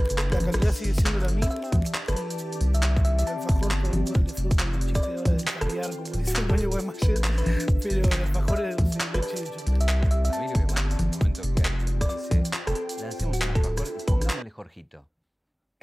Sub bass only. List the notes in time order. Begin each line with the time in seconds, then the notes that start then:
0.10 F#1
0.54 A1
0.62 G1
0.84 G1
1.72 D2
2.08 G1
2.61 C2
3.49 G1
3.93 G1
4.15 F1
4.37 F1
5.25 C2
5.61 F1
6.13 D1
7.02 A1
7.46 A1
7.68 G1
7.90 G1
8.78 D2
9.14 G1
9.67 C2
10.55 G1
10.99 G1
11.21 F1
11.43 F1
12.31 C2
12.67 F1
13.19 D1
14.08 A1